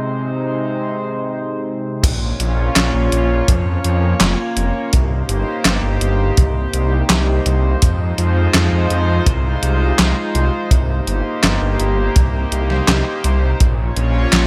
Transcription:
Already playing: analog synth pad C3 G#3 C4 D#4 C5
2.03 detuned saw bass A#1, analog synth pad A#3 C#4 F4 C#5, kick, closed hi-hat, crash
2.40 detuned saw bass A#1, closed hi-hat
2.76 detuned saw bass A#1, snare, clap, closed hi-hat
2.94 detuned saw bass A#1
3.12 detuned saw bass A#1, closed hi-hat
3.48 detuned saw bass F2, kick, closed hi-hat
3.84 detuned saw bass F2, closed hi-hat
4.20 detuned saw bass F1, snare, clap, closed hi-hat
4.57 detuned saw bass F1, closed hi-hat
4.93 detuned saw bass C2, analog synth pad D#4 G4 C5, kick, closed hi-hat
5.29 detuned saw bass G1, closed hi-hat
5.65 detuned saw bass G1, snare, clap, closed hi-hat
5.83 detuned saw bass G1
6.01 detuned saw bass G1, closed hi-hat
6.37 detuned saw bass C2, kick, closed hi-hat
6.74 detuned saw bass C2, closed hi-hat
7.10 detuned saw bass C2, snare, clap, closed hi-hat
7.46 detuned saw bass C2, closed hi-hat
7.82 detuned saw bass F2, analog synth pad G#3 F4, kick, closed hi-hat
8.18 detuned saw bass F2, closed hi-hat
8.54 detuned saw bass F2, snare, clap, closed hi-hat
8.72 detuned saw bass F2
8.90 detuned saw bass F2, closed hi-hat
9.26 detuned saw bass C2, kick, closed hi-hat
9.63 detuned saw bass C2, closed hi-hat
9.99 detuned saw bass C2, snare, clap, closed hi-hat
10.35 detuned saw bass C2, closed hi-hat
10.71 detuned saw bass C2, analog synth pad A#3 G4, kick, closed hi-hat
11.07 detuned saw bass G1, closed hi-hat
11.44 detuned saw bass G1, snare, clap, closed hi-hat
11.62 detuned saw bass G1
11.80 detuned saw bass G1, closed hi-hat
12.16 detuned saw bass C2, kick, closed hi-hat
12.52 detuned saw bass C2, closed hi-hat
12.70 snare
12.88 detuned saw bass C2, snare, clap, closed hi-hat
13.24 detuned saw bass C2, closed hi-hat
13.60 detuned saw bass A#1, analog synth pad A#3 C#4 F4 C#5, kick, closed hi-hat
13.96 detuned saw bass A#1, closed hi-hat
14.33 detuned saw bass A#1, snare, clap, closed hi-hat

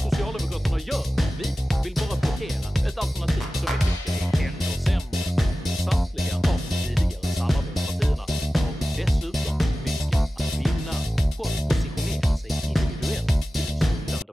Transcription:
0.00 fingered electric bass C2, closed hi-hat, tambourine
0.12 fingered electric bass C2, kick, snare, closed hi-hat, tambourine
0.26 tambourine
0.39 fingered electric bass C2, closed hi-hat, tambourine
0.52 fingered electric bass G1, closed hi-hat, tambourine
0.65 fingered electric bass C2, kick, closed hi-hat, tambourine
0.79 closed hi-hat, tambourine
0.91 fingered electric bass C2, closed hi-hat, tambourine
1.04 fingered electric bass C2, closed hi-hat, tambourine
1.18 fingered electric bass G1, kick, snare, closed hi-hat, tambourine
1.31 tambourine
1.44 fingered electric bass C2, closed hi-hat, tambourine
1.57 fingered electric bass C2, closed hi-hat, tambourine
1.70 fingered electric bass C2, kick, closed hi-hat, tambourine
1.83 closed hi-hat, tambourine
1.96 fingered electric bass C2, snare, closed hi-hat, tambourine
2.10 fingered electric bass C2, closed hi-hat, tambourine
2.23 fingered electric bass C2, kick, snare, closed hi-hat, tambourine
2.36 closed hi-hat, tambourine
2.49 fingered electric bass C2, closed hi-hat, tambourine
2.62 fingered electric bass G1, closed hi-hat, tambourine
2.75 fingered electric bass C2, kick, closed hi-hat, tambourine
2.89 closed hi-hat, tambourine
3.01 fingered electric bass C2, closed hi-hat, tambourine
3.15 fingered electric bass C2, closed hi-hat, tambourine
3.28 fingered electric bass G1, kick, snare, closed hi-hat, tambourine
3.41 clap, closed hi-hat, tambourine
3.54 fingered electric bass C2, closed hi-hat, tambourine
3.68 fingered electric bass C2, clap, closed hi-hat, tambourine
3.81 fingered electric bass F2, kick, closed hi-hat, crash, tambourine
3.94 tambourine
4.07 fingered electric bass F2, open hi-hat, tambourine
4.21 fingered electric bass F2, closed hi-hat, tambourine
4.33 fingered electric bass F2, kick, snare, closed hi-hat, tambourine
4.47 tambourine
4.60 fingered electric bass F2, open hi-hat, tambourine
4.72 fingered electric bass F1, closed hi-hat, tambourine
4.86 fingered electric bass F2, kick, closed hi-hat, tambourine
4.99 closed hi-hat, tambourine
5.13 fingered electric bass F2, open hi-hat, tambourine
5.26 fingered electric bass F2, closed hi-hat, tambourine
5.38 fingered electric bass F1, kick, snare, closed hi-hat, tambourine
5.52 tambourine
5.65 fingered electric bass F2, open hi-hat, tambourine
5.78 fingered electric bass F2, closed hi-hat, tambourine
5.91 fingered electric bass F2, kick, closed hi-hat, tambourine
6.05 tambourine
6.18 fingered electric bass F2, open hi-hat, tambourine
6.31 fingered electric bass F2, closed hi-hat, tambourine
6.44 fingered electric bass F2, kick, snare, closed hi-hat, tambourine
6.57 open hi-hat, tambourine
6.71 fingered electric bass F2, open hi-hat, tambourine
6.83 fingered electric bass F1, closed hi-hat, tambourine
6.97 fingered electric bass F2, kick, closed hi-hat, tambourine
7.10 closed hi-hat, tambourine
7.23 fingered electric bass F2, open hi-hat, tambourine
7.36 fingered electric bass F2, closed hi-hat, tambourine
7.49 fingered electric bass F1, kick, snare, closed hi-hat, tambourine
7.62 tambourine
7.76 fingered electric bass F2, open hi-hat, tambourine
7.89 fingered electric bass F2, closed hi-hat, tambourine
8.02 fingered electric bass D2, kick, closed hi-hat, tambourine
8.16 tambourine
8.28 fingered electric bass D2, open hi-hat, tambourine
8.42 fingered electric bass D2, closed hi-hat, tambourine
8.55 fingered electric bass D2, kick, snare, closed hi-hat, tambourine
8.68 tambourine
8.81 fingered electric bass D2, open hi-hat, tambourine
8.94 fingered electric bass A1, closed hi-hat, tambourine
9.07 fingered electric bass D2, kick, closed hi-hat, tambourine
9.21 closed hi-hat, tambourine
9.34 fingered electric bass D2, open hi-hat, tambourine
9.46 fingered electric bass D2, closed hi-hat, tambourine
9.60 fingered electric bass A1, kick, snare, closed hi-hat, tambourine
9.73 tambourine
9.86 fingered electric bass D2, open hi-hat, tambourine
10.00 fingered electric bass D2, closed hi-hat, tambourine
10.12 fingered electric bass D2, kick, closed hi-hat, tambourine
10.26 tambourine
10.38 fingered electric bass D2, open hi-hat, tambourine
10.52 fingered electric bass D2, closed hi-hat, tambourine
10.65 fingered electric bass D2, kick, snare, closed hi-hat, tambourine
10.78 open hi-hat, tambourine
10.92 fingered electric bass D2, open hi-hat, tambourine
11.04 fingered electric bass A1, closed hi-hat, tambourine
11.18 fingered electric bass D2, kick, closed hi-hat, tambourine
11.31 closed hi-hat, tambourine
11.44 fingered electric bass A1, open hi-hat, tambourine
11.57 fingered electric bass D2, closed hi-hat, tambourine
11.70 fingered electric bass A1, kick, snare, closed hi-hat, tambourine
11.84 tambourine
11.97 fingered electric bass A1, open hi-hat, tambourine
12.10 fingered electric bass D2, closed hi-hat, tambourine
12.23 fingered electric bass D2, kick, closed hi-hat, tambourine
12.37 tambourine
12.49 fingered electric bass D2, open hi-hat, tambourine
12.62 fingered electric bass D2, closed hi-hat, tambourine
12.76 fingered electric bass D2, kick, snare, closed hi-hat, tambourine
12.89 tambourine
13.02 fingered electric bass D2, open hi-hat, tambourine
13.15 fingered electric bass A1, closed hi-hat, tambourine
13.28 fingered electric bass D2, kick, closed hi-hat, tambourine
13.42 closed hi-hat, tambourine
13.54 fingered electric bass D2, open hi-hat, tambourine
13.67 fingered electric bass D2, closed hi-hat, tambourine
13.81 fingered electric bass A1, kick, snare, closed hi-hat, tambourine
13.94 tambourine
14.08 fingered electric bass D2, open hi-hat, tambourine

